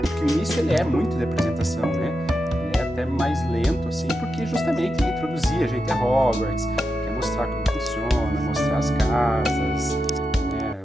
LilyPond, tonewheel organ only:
\new Staff \with { instrumentName = "Tonewheel organ" } { \time 6/8 \key e \mixolydian \tempo 4. = 45 << { e''2.~ | e''2. | <e'' cis'''>2. | <a' fis'' cis'''>2. | } \\ { b'2.~ | b'2. | e'2.~ | e'2. | } >> }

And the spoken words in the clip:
Porque o início ele é muito de apresentação, né? Ele é até mais lento, assim, porque justamente quer introduzir a gente a Hogwarts, quer mostrar como funciona, mostrar as casas, né?